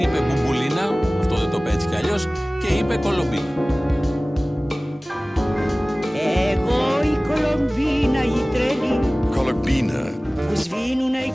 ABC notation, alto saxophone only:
X:1
M:4/4
L:1/8
Q:"Swing 16ths" 1/4=90
K:C#m
V:1 name="Alto saxophone"
G2 A2 G2 F2 | ^E2 C3 z2 E | G2 A2 G2 B A- | A4- A z2 ^E |]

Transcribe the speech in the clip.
είπε μπουμπουλίνα, αυτό δεν το είπε έτσι κι αλλιώς, και είπε Κολομπίνα. Εγώ η Κολομπίνα η τρελή Κολομπίνα Που σβήνουνε